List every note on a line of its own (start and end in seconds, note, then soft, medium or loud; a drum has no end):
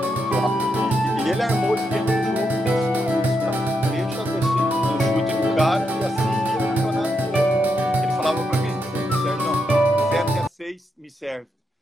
0.00 0.30 A2 medium
0.00 0.14 F#3 medium
0.00 0.14 A3 medium
0.00 0.14 C#4 medium
0.00 0.16 A4 soft
0.00 0.37 A4 medium
0.00 0.15 C#5 soft
0.00 0.14 D5 soft
0.00 0.33 C#6 medium
0.00 pandeiro medium
0.16 0.71 G3 medium
0.16 0.71 A3 medium
0.16 0.71 E4 medium
0.16 0.31 A4 soft
0.16 0.30 C#5 soft
0.16 0.30 D5 soft
0.16 pandeiro medium
0.31 0.88 C#3 medium
0.31 2.08 G4 medium
0.31 0.59 G4 medium
0.31 0.60 A4 medium
0.31 0.61 C#5 medium
0.31 0.61 G5 medium
0.31 0.91 B5 loud
0.31 pandeiro medium
0.47 pandeiro soft
0.60 0.73 G4 soft
0.60 0.74 A4 soft
0.60 0.75 C#5 soft
0.60 0.75 G5 medium
0.60 pandeiro medium
0.74 1.00 G3 medium
0.74 1.00 A3 medium
0.74 1.00 E4 medium
0.74 0.84 G4 medium
0.74 0.85 A4 medium
0.74 0.85 C#5 medium
0.74 0.85 G5 medium
0.74 pandeiro medium
0.90 1.47 C#3 medium
0.90 1.20 A5 medium
0.90 pandeiro medium
1.07 1.45 G3 medium
1.07 1.46 A3 medium
1.07 1.46 E4 medium
1.07 1.19 A4 soft
1.07 1.20 C#5 soft
1.07 1.19 G5 soft
1.07 pandeiro soft
1.18 1.33 G4 medium
1.18 1.34 A4 medium
1.18 1.33 C#5 medium
1.18 1.48 G5 medium
1.18 1.32 G5 medium
1.18 pandeiro medium
1.33 1.48 A4 soft
1.33 1.48 C#5 soft
1.33 1.47 G5 soft
1.33 pandeiro medium
1.49 2.05 C#3 medium
1.49 1.88 G3 medium
1.49 1.89 A3 medium
1.49 1.89 E4 medium
1.49 1.77 G4 medium
1.49 1.79 A4 medium
1.49 1.79 C#5 medium
1.49 1.90 F#5 medium
1.49 1.79 G5 medium
1.49 pandeiro medium
1.64 pandeiro soft
1.77 1.91 G4 medium
1.77 1.91 A4 soft
1.77 1.92 C#5 soft
1.77 1.91 G5 soft
1.77 pandeiro medium
1.90 2.16 G3 medium
1.90 2.17 A3 medium
1.90 2.17 E4 medium
1.90 2.02 G4 medium
1.90 2.02 A4 medium
1.90 2.02 C#5 medium
1.90 1.98 E5 medium
1.90 2.02 G5 medium
1.90 pandeiro medium
2.07 2.63 C#3 medium
2.07 2.65 A4 medium
2.07 2.34 G5 medium
2.07 pandeiro medium
2.23 2.47 G3 medium
2.23 2.48 A3 medium
2.23 2.48 E4 medium
2.23 2.50 A4 soft
2.23 2.49 C#5 soft
2.23 2.48 G5 medium
2.23 pandeiro soft
2.35 2.67 E5 medium
2.35 pandeiro medium
2.49 3.05 G3 medium
2.49 3.05 D4 medium
2.49 3.05 E4 medium
2.49 2.65 A4 soft
2.49 2.65 C#5 soft
2.49 2.64 G5 soft
2.49 pandeiro medium
2.66 3.22 B2 medium
2.66 2.93 D4 medium
2.66 2.94 G4 medium
2.66 5.07 B4 medium
2.66 2.95 B4 medium
2.66 2.95 E5 medium
2.66 3.08 F#5 medium
2.66 pandeiro medium
2.81 pandeiro soft
2.94 3.08 D4 soft
2.94 3.08 G4 soft
2.94 3.09 B4 soft
2.94 3.10 E5 soft
2.94 pandeiro medium
3.06 3.34 G3 medium
3.06 3.19 D4 medium
3.06 3.34 D4 medium
3.06 3.35 E4 medium
3.06 3.19 G4 medium
3.06 3.19 B4 medium
3.06 3.52 E5 medium
3.06 pandeiro medium
3.11 3.19 E5 medium
3.24 3.81 B2 medium
3.24 pandeiro medium
3.40 3.80 G3 medium
3.40 3.80 D4 medium
3.40 3.80 E4 medium
3.40 3.53 G4 soft
3.40 3.53 B4 soft
3.40 3.53 E5 soft
3.40 pandeiro soft
3.52 3.67 D4 medium
3.52 3.67 G4 medium
3.52 3.67 B4 medium
3.52 3.66 E5 medium
3.52 4.10 G5 medium
3.52 pandeiro medium
3.66 3.83 G4 soft
3.66 3.82 B4 soft
3.66 3.82 E5 soft
3.66 pandeiro medium
3.83 4.40 B2 medium
3.83 4.23 G3 soft
3.83 4.12 D4 medium
3.83 4.23 D4 medium
3.83 4.23 E4 medium
3.83 4.12 G4 medium
3.83 4.13 B4 medium
3.83 4.13 E5 medium
3.83 pandeiro medium
3.99 pandeiro soft
4.12 4.25 D4 soft
4.12 4.25 G4 soft
4.12 4.25 B4 medium
4.12 4.26 E5 medium
4.12 pandeiro medium
4.25 4.51 G3 medium
4.25 4.36 D4 medium
4.25 4.52 D4 medium
4.25 4.52 E4 medium
4.25 4.36 G4 medium
4.25 4.36 B4 medium
4.25 4.37 E5 medium
4.25 pandeiro medium
4.42 4.98 B2 medium
4.42 4.69 C#6 loud
4.42 pandeiro medium
4.58 4.82 G3 medium
4.58 4.82 D4 medium
4.58 4.82 E4 medium
4.58 4.86 G4 soft
4.58 4.85 B4 soft
4.58 4.83 E5 soft
4.58 pandeiro soft
4.70 5.02 B5 medium
4.70 pandeiro medium
4.83 5.39 G3 medium
4.83 5.39 C#4 medium
4.83 5.40 E4 medium
4.83 5.00 B4 soft
4.83 4.99 E5 soft
4.83 pandeiro medium
4.87 5.00 G4 soft
5.00 5.57 A2 medium
5.00 5.29 G4 medium
5.00 5.29 A4 medium
5.00 7.01 C#5 medium
5.00 5.30 C#5 medium
5.00 5.59 E5 medium
5.00 pandeiro medium
5.04 5.30 G5 medium
5.16 pandeiro soft
5.29 5.42 G4 soft
5.29 5.43 A4 soft
5.29 5.43 C#5 soft
5.29 5.44 G5 medium
5.29 pandeiro medium
5.42 5.69 G3 medium
5.42 5.69 C#4 medium
5.42 5.69 E4 medium
5.42 5.53 G4 medium
5.42 5.53 A4 medium
5.42 5.53 C#5 medium
5.42 5.54 G5 medium
5.42 pandeiro medium
5.59 6.15 E3 medium
5.59 5.85 G5 medium
5.59 pandeiro medium
5.75 6.14 G3 soft
5.75 6.14 C#4 medium
5.75 6.14 E4 medium
5.75 5.88 A4 soft
5.75 5.89 C#5 soft
5.75 5.88 G5 soft
5.75 pandeiro soft
5.86 6.02 G4 medium
5.86 6.02 A4 medium
5.86 6.18 G5 medium
5.86 pandeiro medium
5.90 6.02 C#5 medium
5.90 6.00 G5 medium
6.01 6.17 A4 soft
6.01 6.17 C#5 soft
6.01 6.16 G5 soft
6.01 pandeiro medium
6.16 6.74 A2 medium
6.16 6.46 G3 soft
6.16 6.46 C#4 medium
6.16 6.46 E4 medium
6.16 6.45 G4 medium
6.16 6.46 A4 medium
6.16 6.47 C#5 medium
6.16 6.58 A5 medium
6.16 pandeiro medium
6.21 6.47 G5 medium
6.32 pandeiro soft
6.45 6.60 G4 soft
6.45 6.60 A4 soft
6.45 6.60 C#5 soft
6.45 6.61 G5 medium
6.45 pandeiro medium
6.57 6.85 G3 medium
6.57 6.85 C#4 medium
6.57 6.85 E4 medium
6.57 6.70 G4 medium
6.57 6.76 F#5 medium
6.57 pandeiro medium
6.61 6.70 A4 medium
6.61 6.71 C#5 medium
6.61 6.71 G5 medium
6.75 7.32 E3 medium
6.75 7.02 G5 medium
6.75 pandeiro medium
6.92 7.16 G3 medium
6.92 7.17 C#4 medium
6.92 7.17 E4 medium
6.92 7.21 A4 soft
6.92 7.20 C#5 soft
6.92 7.19 G5 soft
6.92 pandeiro soft
7.03 7.25 E5 medium
7.03 pandeiro medium
7.17 7.73 F#3 medium
7.17 7.73 B3 medium
7.17 7.73 D4 medium
7.17 7.34 C#5 soft
7.17 7.33 G5 soft
7.17 pandeiro medium
7.22 7.35 A4 soft
7.29 7.35 G5 medium
7.34 7.90 G2 medium
7.34 7.62 F#4 medium
7.34 7.63 G4 medium
7.34 7.64 B4 medium
7.34 9.65 D5 medium
7.34 7.64 D5 medium
7.34 7.75 F#5 medium
7.34 pandeiro medium
7.51 pandeiro soft
7.63 7.77 F#4 soft
7.63 7.76 G4 soft
7.63 7.77 B4 soft
7.63 7.78 D5 soft
7.63 pandeiro medium
7.75 8.17 F#3 medium
7.75 8.17 B3 medium
7.75 8.17 D4 medium
7.75 7.87 F#4 medium
7.75 7.87 G4 medium
7.75 7.88 B4 medium
7.75 7.88 D5 medium
7.75 8.22 F#5 medium
7.75 pandeiro medium
7.93 8.49 D3 medium
7.93 pandeiro medium
8.09 8.23 G4 soft
8.09 8.23 B4 soft
8.09 8.22 D5 soft
8.09 pandeiro soft
8.21 8.47 F#3 soft
8.21 8.47 B3 medium
8.21 8.47 D4 medium
8.21 8.36 F#4 medium
8.21 8.37 G4 medium
8.21 8.36 B4 medium
8.21 8.83 G5 medium
8.21 pandeiro medium
8.25 8.35 D5 medium
8.36 8.51 G4 soft
8.36 8.51 B4 soft
8.36 8.50 D5 soft
8.36 pandeiro medium
8.52 9.08 G2 medium
8.52 8.80 F#3 medium
8.52 8.80 B3 medium
8.52 8.80 D4 medium
8.52 8.79 F#4 medium
8.52 8.81 G4 medium
8.52 8.82 B4 medium
8.52 8.82 D5 medium
8.52 pandeiro medium
8.69 pandeiro soft
8.81 8.94 F#4 soft
8.81 8.94 G4 soft
8.81 8.95 B4 medium
8.81 8.95 D5 medium
8.81 pandeiro medium
8.93 9.34 F#3 medium
8.93 9.34 B3 medium
8.93 9.34 D4 medium
8.93 9.05 F#4 medium
8.93 9.05 G4 medium
8.93 9.05 B4 medium
8.93 pandeiro medium
8.97 9.05 D5 medium
9.10 9.66 D3 medium
9.10 9.16 E6 medium
9.10 pandeiro medium
9.15 9.37 D6 loud
9.27 9.54 G4 soft
9.27 9.53 B4 soft
9.27 9.52 D5 soft
9.27 pandeiro soft
9.38 9.56 F#3 medium
9.38 9.57 B3 medium
9.38 9.57 D4 medium
9.38 9.67 C#6 loud
9.38 pandeiro medium
9.53 9.68 G4 soft
9.53 9.68 B4 soft
9.53 9.67 D5 soft
9.53 pandeiro medium
9.68 10.24 G#2 medium
9.68 9.96 E3 medium
9.68 9.96 B3 medium
9.68 9.96 D4 medium
9.68 9.96 E4 medium
9.68 9.98 G#4 medium
9.68 9.98 B4 medium
9.68 10.47 D5 medium
9.68 9.98 D5 medium
9.68 9.75 C#6 medium
9.68 pandeiro medium
9.74 10.30 B5 medium
9.85 pandeiro soft
9.98 10.09 E4 soft
9.98 10.10 G#4 soft
9.98 10.11 B4 medium
9.98 10.10 D5 medium
9.98 pandeiro medium
10.10 10.36 E3 medium
10.10 10.36 B3 medium
10.10 10.36 D4 medium
10.10 10.21 E4 medium
10.10 10.21 G#4 medium
10.10 10.22 B4 medium
10.10 10.21 D5 medium
10.10 pandeiro medium
10.27 10.47 G#2 medium
10.27 10.47 A5 medium
10.27 pandeiro medium
10.42 10.47 E3 medium
10.42 10.47 B3 medium
10.42 10.47 D4 medium
10.42 10.47 B4 soft
10.42 10.47 D5 soft
10.42 pandeiro soft